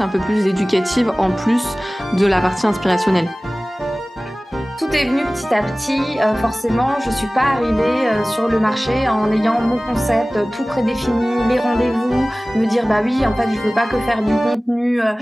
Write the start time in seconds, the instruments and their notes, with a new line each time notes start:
Already playing: violin section D#5
0.01 bandoneon G#4 G#5
0.18 upright bass D#2, nylon-string guitar D#3 G3 D#4 F4, bandoneon D#4 F4 G4 A#4 A#5, violin section G5
0.46 bandoneon G4 G5
0.54 upright bass A#1, nylon-string guitar D#3 G3 D#4 F4, bandoneon D#4 F4 G4
0.74 bandoneon F4 F5
0.91 upright bass D#2, nylon-string guitar D#3 G3 D#4 F4, bandoneon D#4 F4 G4
1.10 upright bass G1, bandoneon D#4 D#5
1.19 upright bass G#1
1.23 upright bass A1
1.27 upright bass A#1, nylon-string guitar D3 G3 D4 F4, bandoneon A#3 D4 G4 D5, violin section A#5
1.63 upright bass F1, nylon-string guitar D3 G3 D4 F4, bandoneon A#3 D4 G4 D5
1.81 bandoneon G4 G5
1.99 upright bass A#1, nylon-string guitar D3 G3 D4 F4, bandoneon A#3 D4 F4 G4 F5, violin section D6
2.17 bandoneon G4 G5
2.22 upright bass F#1
2.27 upright bass G1 G#1
2.34 upright bass A1, nylon-string guitar D#3 A3 C4 F4, bandoneon A3 D#4 F4 A4 A5, violin section C6
2.63 bandoneon F4 F5
2.71 upright bass A1, nylon-string guitar D#3 A3 C4 F4, bandoneon A3 D#4 F4
2.89 bandoneon A4 A5
3.07 upright bass A1, nylon-string guitar D#3 A3 C4 F4, bandoneon A3 D#4 F4
3.26 bandoneon G4 G5
3.42 upright bass A#1, nylon-string guitar D3 A#3 D4 F4, bandoneon A#3 D4 F4 F5, violin section A#5
3.79 upright bass F1, nylon-string guitar D3 A#3 D4 F4, bandoneon A#3 D4 F4 D5
3.98 bandoneon A#4 A#5
4.16 upright bass A#1, nylon-string guitar D3 A#3 D4 F4, bandoneon A#3 D4 F4 G4 G5
4.20 bandoneon G#5
4.25 bandoneon G4 G5
4.34 bandoneon G#4 G#5
4.45 violin section G#5
4.52 upright bass C2, nylon-string guitar C3 D#3 A#3 C4 G4, bandoneon A#3 C4 D#4 A#4 A#5, violin section G5
4.81 bandoneon G4 G5
4.88 upright bass G1, nylon-string guitar C3 D#3 A#3 C4 G4, bandoneon A#3 C4 D#4
5.07 bandoneon F4 F5
5.24 upright bass C2, nylon-string guitar C3 D#3 A#3 C4 G4, bandoneon A#3 C4 D#4
5.43 bandoneon D#4 D#5
5.60 upright bass C2, nylon-string guitar C3 F3 A3 C4 F4, bandoneon A3 C4 D4 F4 D5, violin section A5
5.96 upright bass C2, nylon-string guitar C3 F3 A3 C4 F4, bandoneon A3 C4 F4 C5
6.16 bandoneon A4 A5
6.32 upright bass C2, nylon-string guitar C3 F3 A3 C4 F4, bandoneon A3 C4 F4 G4 G5
6.51 bandoneon A4 A5
6.68 upright bass A#1, nylon-string guitar D3 A#3 C4 F4, bandoneon A#3 C4 D4 A#4 A#5, violin section A#5
6.87 bandoneon G4 G5
7.04 upright bass F1, nylon-string guitar D3 A#3 C4 F4, bandoneon A#3 C4 D4
7.40 upright bass A#1, nylon-string guitar D3 A#3 C4 F4, bandoneon A#3 C4 D4 F4 F5
7.61 upright bass C2, bandoneon D#4 D#5
7.68 upright bass C#2 D2
7.76 upright bass D#2, nylon-string guitar D#3 G3 A#3 D#4 G4, bandoneon G3 A#3 D#4, violin section C6
7.94 hollow-body jazz guitar C5
8.13 upright bass A#1, nylon-string guitar D#3 G3 A#3 D#4 G4, bandoneon G3 A#3 D#4
8.48 upright bass D#2, nylon-string guitar D#3 G3 A#3 D#4 G4, bandoneon G3 A#3 D#4 D#5, hollow-body jazz guitar A#4, violin section A#5
8.68 bandoneon C4 C5
8.85 upright bass C2, nylon-string guitar C3 D#3 G3 D4 G4, bandoneon C4 D4 D#4, violin section G5
9.05 bandoneon G4 G5
9.22 upright bass G1, nylon-string guitar C3 D#3 G3 D4 G4, bandoneon C4 D4 D#4, violin section C6
9.39 bandoneon D#4 D#5
9.57 upright bass C2, nylon-string guitar C3 D#3 G3 D4 G4, bandoneon C4 D4 D#4 F4 F5
9.76 bandoneon D#4 D#5
9.81 upright bass A1
9.85 upright bass A#1
9.90 upright bass B1, nylon-string guitar C3 F3 A#3, bandoneon A#3 D5, violin section A#5
9.94 upright bass C2, bandoneon C4 D4 F4, nylon-string guitar C4 F4
10.30 upright bass C2, nylon-string guitar C3 F3 A#3 C4 F4, bandoneon A#3 C4 F4 C5
10.50 bandoneon A#3 A#4
10.66 upright bass C2, nylon-string guitar C3 F3 A#3 C4 F4, bandoneon A#3 C4 D4 F4 D5
10.84 bandoneon C4 C5
10.89 upright bass B1
10.94 upright bass C2
10.98 upright bass C#2, nylon-string guitar D3 A3, violin section A5
11.02 upright bass D2, nylon-string guitar C4 F#4, bandoneon C4 D4 F#4
11.20 bandoneon F#4 F#5
11.37 upright bass A1, nylon-string guitar D3 A3 C4 F#4, bandoneon C4 D4 F#4
11.57 bandoneon D4 D5
11.74 upright bass D2, nylon-string guitar D3 A3 C4 F#4, bandoneon C4 D4 E4 F#4 E5
11.93 bandoneon F#4 F#5
12.09 upright bass G1, nylon-string guitar B2 D3 G3 B3 G4, bandoneon B3 D4 G4 G5, violin section B5
12.45 upright bass D2, nylon-string guitar B2 D3 G3 B3 G4, bandoneon B3 D4 G4 B4 B5
12.66 bandoneon G4 G5
12.82 upright bass G1, nylon-string guitar B2 D3 G3 B3 G4, bandoneon B3 D4 G4 D5
13.01 bandoneon C4 C5
13.18 upright bass G1, nylon-string guitar C3 G3 C4 D4 G4, bandoneon C4 D4 G4, violin section C6
13.36 bandoneon G4 G5
13.54 upright bass D2, nylon-string guitar C3 G3 C4 D4 G4, bandoneon C4 D4 G4 A#4 A#5
13.74 bandoneon G#4 G#5
13.90 upright bass G1, nylon-string guitar C3 G3 C4 D4 G4, bandoneon C4 D4 G4 G5
14.09 bandoneon C4 C5
14.21 bandoneon E5
14.26 upright bass D2, nylon-string guitar D3 A3 D4 F#4, bandoneon A3 D4 F#4 D5, violin section A5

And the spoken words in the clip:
un peu plus éducative en plus de la partie inspirationnelle tout est venu petit à petit. Euh, forcément, je suis pas arrivée euh, sur le marché en ayant mon concept euh, tout prédéfini, les rendez-vous, me dire bah oui, en fait, je veux pas que faire du contenu